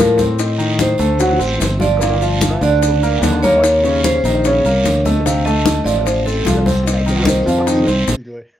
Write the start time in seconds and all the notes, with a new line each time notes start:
Already playing: A2 F3 A#4
0.00 F4, high conga
0.18 C4 C5, high bongo, high conga, short guiro, maracas
0.39 D#5, high bongo, high conga, long guiro, maracas
0.58 D#3 D#4, high bongo, high conga, maracas
0.79 C5, high bongo, high conga, short guiro, maracas
0.98 D2 A3 A4, high conga, short guiro, maracas
1.19 F#3 F#4, high bongo, high conga, long guiro, maracas
1.39 A1 C4 C5, high bongo, high conga, maracas
1.59 G1, high bongo, low bongo, high conga, short guiro, maracas
1.80 F3 F4 D5, high bongo, high conga, short guiro, maracas
2.00 A#2 A#3, high bongo, high conga, long guiro, maracas
2.21 F3 F4 F5, high conga, maracas
2.41 high bongo, high conga, short guiro, maracas
2.61 D2 D3 D4 D5, high bongo, high conga, short guiro, maracas
2.82 high bongo, high conga, long guiro, maracas
3.03 A#3 A#4, high bongo, high conga, maracas
3.22 D#2 D3 D4, high bongo, low bongo, high conga, short guiro, maracas
3.43 A#3 A#4 C#5, high bongo, high conga, short guiro, maracas
3.64 high bongo, high conga, long guiro, maracas
3.83 C#3 C#4, high bongo, high conga, maracas
4.04 C5, high bongo, high conga, short guiro, maracas
4.24 A#1 D#3 D#4, high conga, short guiro, maracas
4.44 C#3 C#4 C#5, high bongo, high conga, long guiro, maracas
4.65 C2 A#3 A#4, high bongo, high conga, maracas
4.84 D2, high bongo, low bongo, high conga, short guiro, maracas
5.05 A3 A4 D#5, high bongo, high conga, short guiro, maracas
5.26 C3 C4 F5, high bongo, high conga, long guiro, maracas
5.45 A3 A4 D#5, high conga, maracas
5.66 high bongo, high conga, short guiro, maracas
5.85 A1 F3 F4 D5, high bongo, high conga, short guiro, maracas
6.06 C5, high bongo, high conga, long guiro, maracas
6.25 C4 A4 C5, high bongo, high conga, maracas
6.45 C2 F3 F4, high bongo, low bongo, high conga, short guiro, maracas
6.66 C4 C5, high bongo, high conga, short guiro, maracas
6.86 D#5, high bongo, high conga, long guiro, maracas
7.06 D#3 D#4, high bongo, high conga, maracas
7.25 C5, high bongo, high conga, short guiro, maracas
7.46 F2 F3 F4, high conga, short guiro, maracas
7.66 D#3 D#4, high bongo, high conga, long guiro, maracas
7.87 C2 C4 C5, high bongo, high conga, maracas
8.07 A#1, high bongo, low bongo, high conga, short guiro, maracas